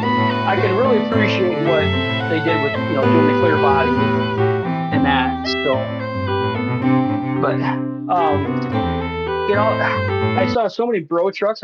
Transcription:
0.00 1.09 D3 medium
0.00 2.98 A3 medium
0.00 0.34 B3 medium
0.00 1.08 F#4 medium
0.00 1.09 F#4 medium
0.00 0.32 B5 loud
0.17 0.37 A2 medium
0.30 0.59 B4 medium
0.57 0.78 A2 medium
0.57 0.73 F#4 medium
0.57 0.86 C5 medium
0.84 0.95 A3 medium
0.84 1.00 B3 medium
0.84 1.67 D5 medium
1.11 1.43 A2 loud
1.11 3.00 C3 medium
1.11 1.43 C4 medium
1.11 2.99 A4 medium
1.11 2.98 A4 loud
1.54 1.74 D3 medium
1.66 1.82 G4 medium
1.66 2.21 E5 medium
1.80 2.01 F#2 medium
1.93 2.25 C4 medium
2.07 2.28 A2 medium
2.20 2.50 F#5 medium
2.47 2.68 A2 medium
2.47 2.64 A4 medium
2.47 2.77 E5 medium
2.75 2.85 A2 medium
2.75 2.91 C4 medium
2.75 3.02 C5 medium
3.01 3.33 A2 loud
3.01 4.90 B2 medium
3.01 4.90 A3 medium
3.01 3.34 B3 loud
3.01 4.61 G4 medium
3.01 4.90 G4 medium
3.01 4.34 B4 medium
3.42 3.53 A2 medium
3.57 3.72 G4 medium
3.69 3.80 E2 medium
3.83 4.15 B3 medium
3.96 4.17 A2 medium
4.37 4.58 A2 medium
4.37 4.66 F#4 medium
4.37 4.53 G4 medium
4.64 4.75 E3 medium
4.64 4.81 C4 medium
4.64 5.47 G4 medium
4.92 5.02 A2 medium
4.92 6.88 C4 medium
4.92 5.24 C4 medium
5.05 5.26 E2 medium
5.46 5.62 G4 medium
5.46 5.75 E5 medium
5.73 5.94 A2 medium
5.73 6.05 C4 medium
5.73 6.01 D5 medium
6.00 6.29 C5 medium
6.14 6.25 G2 medium
6.27 6.44 G4 medium
6.27 6.56 B4 medium
6.41 6.52 A2 medium
6.55 6.71 B3 medium
6.55 6.82 A4 medium
6.68 6.79 B2 medium
6.82 7.03 C3 medium
6.82 7.14 C4 medium
6.82 8.78 D4 medium
6.82 7.33 G4 medium
7.08 7.19 A2 medium
7.22 7.33 C3 medium
7.36 7.52 G4 medium
7.50 7.71 C3 medium
7.63 7.95 C4 medium
8.18 8.48 E4 medium
8.18 8.34 G4 medium
8.32 8.42 G2 medium
8.45 8.66 C3 medium
8.45 8.61 B3 medium
8.45 8.73 F#4 medium
8.72 8.83 A2 loud
8.72 9.04 C4 medium
8.72 9.03 G4 medium
8.72 10.55 A4 loud
8.86 9.07 E2 medium
9.01 9.29 A4 medium
9.26 9.42 G4 medium
9.26 9.56 B4 medium
9.53 9.74 A2 medium
9.53 9.85 C4 medium
9.53 10.10 C5 loud
9.94 10.05 G2 medium
10.08 10.24 G4 medium
10.08 10.55 A4 medium
10.22 10.32 A2 medium
10.36 10.51 B3 medium
10.48 10.55 G2 medium

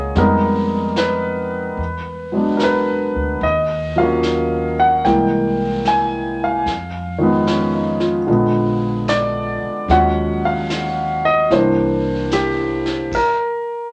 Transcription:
0.00 0.11 C#2 medium
0.00 0.16 F3 soft
0.00 0.15 G#3 soft
0.00 0.17 A#3 soft
0.00 0.17 C#4 soft
0.00 0.20 G#4 medium
0.00 0.18 C#5 medium
0.00 0.18 D#5 medium
0.15 1.74 F2 medium
0.15 1.79 G3 soft
0.15 1.79 G#3 soft
0.15 1.79 B3 soft
0.15 1.80 D#4 soft
0.15 1.01 A#4 medium
0.15 brush sweep soft
0.15 snare soft
0.96 2.52 B4 medium
0.96 snare soft
0.96 hi-hat pedal soft
1.77 3.11 E2 medium
1.77 brush sweep soft
2.32 3.42 F#3 soft
2.32 3.43 G#3 soft
2.32 3.43 B3 soft
2.37 3.44 D4 soft
2.57 2.61 A#4 soft
2.57 snare soft
2.57 hi-hat pedal soft
2.63 3.40 B4 medium
3.15 3.40 D2 soft
3.41 5.00 D#2 medium
3.41 3.99 D#5 medium
3.41 brush sweep soft
3.96 5.05 F3 soft
3.96 5.05 F#3 soft
3.96 5.05 A#3 soft
3.96 4.75 F5 medium
4.02 5.07 C#4 soft
4.23 snare soft
4.23 hi-hat pedal soft
4.80 5.07 F#5 medium
5.05 6.63 C2 medium
5.05 6.67 E3 soft
5.05 6.67 G3 soft
5.05 6.68 G#3 soft
5.05 6.68 A#3 soft
5.05 5.88 G5 medium
5.05 brush sweep soft
5.05 snare soft
5.85 6.37 G#5 medium
5.85 snare soft
5.85 hi-hat pedal soft
6.44 8.80 F5 medium
6.66 8.23 F2 medium
6.66 brush sweep soft
6.66 snare soft
7.18 8.26 D#3 soft
7.18 8.26 F3 soft
7.18 8.28 G#3 soft
7.24 8.29 B3 medium
7.47 7.97 C#4 soft
7.47 snare soft
7.47 hi-hat pedal soft
7.74 8.16 D#4 soft
8.00 8.42 F4 soft
8.00 snare soft
8.27 9.59 A#1 medium
8.27 9.89 D3 soft
8.27 9.89 F3 soft
8.27 9.89 G#3 soft
8.27 brush sweep soft
8.31 9.91 B3 soft
9.08 9.92 D5 medium
9.08 snare soft
9.08 hi-hat pedal soft
9.63 muted upright bass stroke soft
9.88 11.46 D#2 medium
9.88 11.51 F3 soft
9.88 11.51 F#3 soft
9.88 11.51 G#3 soft
9.88 11.52 C#4 soft
9.88 10.40 F#5 medium
9.88 brush sweep soft
9.88 snare soft
10.45 11.21 F5 medium
10.70 snare soft
10.70 hi-hat pedal soft
11.25 11.49 D#5 medium
11.50 13.08 C2 medium
11.50 13.12 E3 soft
11.50 13.12 G3 soft
11.50 13.12 A#3 soft
11.50 13.13 D4 soft
11.50 12.34 C5 medium
11.50 brush sweep soft
11.50 snare soft
12.31 13.15 G4 medium
12.31 snare soft
12.31 hi-hat pedal soft
12.85 snare soft
13.12 13.91 A#4 medium
13.12 kick medium
13.12 crash soft

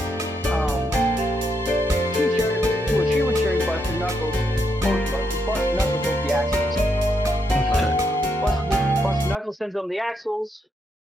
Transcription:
0.00 0.45 F2 loud
0.00 0.90 F3 medium
0.00 0.91 A3 medium
0.00 0.39 D#4 medium
0.00 0.90 D#4 medium
0.00 0.90 G4 medium
0.00 0.40 A4 medium
0.00 0.40 D5 medium
0.00 0.91 D5 medium
0.00 0.16 G5 medium
0.20 cross-stick medium
0.20 closed hi-hat soft
0.44 0.89 C2 medium
0.44 0.89 D#4 medium
0.44 0.89 A4 medium
0.44 0.89 D5 medium
0.44 closed hi-hat soft
0.68 0.92 F5 medium
0.68 kick medium
0.68 closed hi-hat soft
0.92 1.86 A#1 medium
0.92 1.87 A#3 medium
0.92 1.61 D4 medium
0.92 1.62 A4 medium
0.92 2.85 C5 medium
0.92 1.62 C5 medium
0.92 4.78 D5 medium
0.92 1.18 G5 loud
0.92 4.77 A5 medium
0.92 2.85 C6 medium
0.92 kick soft
0.92 cross-stick medium
0.92 closed hi-hat medium
1.17 2.89 G4 medium
1.17 1.67 F5 medium
1.17 closed hi-hat soft
1.41 2.86 C5 soft
1.41 closed hi-hat soft
1.65 2.10 D4 medium
1.65 2.11 A4 medium
1.65 2.11 C5 medium
1.65 1.89 D5 medium
1.65 closed hi-hat soft
1.90 2.40 F2 medium
1.90 2.85 F3 medium
1.90 2.03 C5 medium
1.90 kick medium
1.90 cross-stick medium
1.90 closed hi-hat medium
2.14 2.59 D4 medium
2.14 2.59 A4 medium
2.14 2.64 A4 medium
2.14 2.59 C5 medium
2.14 closed hi-hat soft
2.39 2.87 A1 medium
2.39 3.08 D5 medium
2.39 closed hi-hat soft
2.63 3.56 C4 medium
2.63 3.56 F#4 medium
2.63 3.57 A4 medium
2.63 2.89 A#4 medium
2.63 kick medium
2.63 cross-stick medium
2.63 closed hi-hat soft
2.87 3.80 D2 medium
2.87 3.82 D3 medium
2.87 3.12 A4 medium
2.87 4.59 C5 soft
2.87 4.80 F#5 medium
2.87 8.67 C6 medium
2.87 kick medium
2.87 closed hi-hat medium
3.11 3.58 A4 medium
3.11 closed hi-hat soft
3.35 cross-stick medium
3.35 closed hi-hat soft
3.59 4.29 C4 medium
3.59 4.29 F#4 medium
3.59 4.29 A4 medium
3.59 closed hi-hat soft
3.84 4.29 A1 medium
3.84 4.79 A2 medium
3.84 kick medium
3.84 closed hi-hat medium
4.08 cross-stick medium
4.08 closed hi-hat soft
4.33 4.81 A1 medium
4.33 4.64 C4 medium
4.33 4.64 F#4 medium
4.33 4.65 A4 medium
4.33 closed hi-hat soft
4.57 kick medium
4.57 closed hi-hat soft
4.81 5.75 G1 loud
4.81 5.77 G3 medium
4.81 5.51 C4 medium
4.81 5.51 F4 medium
4.81 9.35 A#4 medium
4.81 5.51 A#4 medium
4.81 6.74 F5 medium
4.81 6.74 A5 medium
4.81 kick medium
4.81 cross-stick medium
4.81 closed hi-hat medium
4.86 5.58 A#4 medium
5.06 closed hi-hat soft
5.30 6.97 A#4 soft
5.30 closed hi-hat soft
5.55 5.99 C4 medium
5.55 5.99 F4 medium
5.55 5.99 A#4 medium
5.55 6.31 C5 medium
5.55 closed hi-hat soft
5.79 6.28 D2 medium
5.79 6.73 D3 medium
5.79 kick medium
5.79 cross-stick medium
5.79 closed hi-hat medium
6.03 6.48 C4 medium
6.03 6.48 F4 medium
6.03 6.48 A#4 medium
6.03 closed hi-hat soft
6.28 6.78 D#2 medium
6.28 6.78 D5 medium
6.28 closed hi-hat soft
6.52 7.45 C4 medium
6.52 7.45 F#4 medium
6.52 7.46 A#4 medium
6.52 kick medium
6.52 cross-stick medium
6.52 closed hi-hat soft
6.76 7.69 G#1 medium
6.76 7.71 G#3 medium
6.76 7.27 D#5 loud
6.76 8.69 F#5 medium
6.76 8.68 G#5 medium
6.76 kick medium
6.76 closed hi-hat medium
7.01 closed hi-hat soft
7.25 7.37 F5 medium
7.25 cross-stick medium
7.25 closed hi-hat soft
7.49 8.18 C4 medium
7.49 8.18 F#4 medium
7.49 8.19 A#4 medium
7.49 8.50 F#5 loud
7.49 kick soft
7.49 closed hi-hat soft
7.74 7.96 D#2 medium
7.74 8.68 D#3 medium
7.74 8.91 G#4 medium
7.74 kick medium
7.74 closed hi-hat medium
7.99 8.20 F2 medium
7.99 cross-stick medium
7.99 closed hi-hat soft
8.23 8.44 D#2 medium
8.23 8.54 C4 medium
8.23 8.54 F#4 medium
8.23 8.54 A#4 medium
8.23 closed hi-hat soft
8.47 8.73 D2 medium
8.47 8.72 F5 medium
8.47 kick medium
8.47 closed hi-hat soft
8.71 9.35 C#2 medium
8.71 9.35 C#3 medium
8.71 9.35 A#3 medium
8.71 9.35 D#4 medium
8.71 9.35 F4 medium
8.71 9.35 D#5 medium
8.71 9.35 F5 medium
8.71 8.95 G5 loud
8.71 9.35 C#6 medium
8.71 kick medium
8.71 cross-stick medium
8.71 closed hi-hat medium
8.96 9.35 F5 medium
8.96 closed hi-hat soft
9.20 closed hi-hat soft

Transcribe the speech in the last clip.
um, she shared it. Well, she was sharing Busted Knuckles post about it because Busted Knuckle built the axles. Mhm. Busted, Busted Knuckles sends them the axles